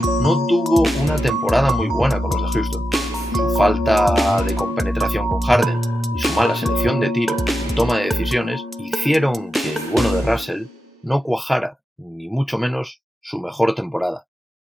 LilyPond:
<<
  \new Staff \with { instrumentName = "Synth bell" } { \time 4/4 \key bes \phrygian \tempo 4 = 145 des'''8 bes''4 ces'''4. des'''8 r8 | des'''8 bes''4 ces'''4. des'''8 bes''8 | des'''8 bes''4 ces'''4. des'''8 r8 | des'''8 bes''4 ces'''4. des'''8 bes''8 |
des'''8 bes''4 ces'''4. des'''8 r8 | des'''8 bes''4 ces'''4. des'''8 bes''8 | bes''8 r2. r8 | }
  \new Staff \with { instrumentName = "Tine electric piano" } { \time 4/4 \key bes \phrygian <bes f' des''>1~ | <bes f' des''>1 | <bes f' des''>1~ | <bes f' des''>1 |
<bes f' des''>1~ | <bes f' des''>1 | <bes f' des''>8 r2. r8 | }
  \new Staff \with { instrumentName = "808-style bass" } { \clef bass \time 4/4 \key bes \phrygian bes,,8 des8 r8. bes,,8. bes,,8 r8 bes,,8~ | bes,,16 bes,16 bes,,16 bes,,8 des,16 bes,,2~ bes,,8 | bes,,4 des,16. bes,,16. des,8 bes,16 bes,,8 r8 bes,,8~ | bes,,8. bes,,8 bes,16 bes,4~ bes,16 des,8~ des,32 bes,8~ bes,32 |
bes,,8 des8 r8. bes,,8. bes,,8 r8 bes,,8 | r1 | bes,,4 r2. | }
  \new DrumStaff \with { instrumentName = "Drums" } \drummode { \time 4/4 hh4 r8 hh16 hh16 <hc sn>8 hh16 hh16 hh8 hh8 | hh4 hh8 hh8 hh8 hh8 <hc hh sn>8 hho8 | hh4 r8 hh16 hh16 <hc sn>8 hh16 hh16 hh8 hh8 | hh4 hh8 <hh ss>8 hh8 hh8 <hc hh sn>8 ss8 |
hh4 r8 <hh ss>16 hh16 <hc sn>8 hh16 hh16 hh8 <hh ss>8 | hh4 hh8 <hh ss>8 hh8 hh8 <hc hh sn>8 <hho ss>8 | <cymc sn>4 r4 r4 r4 | }
>>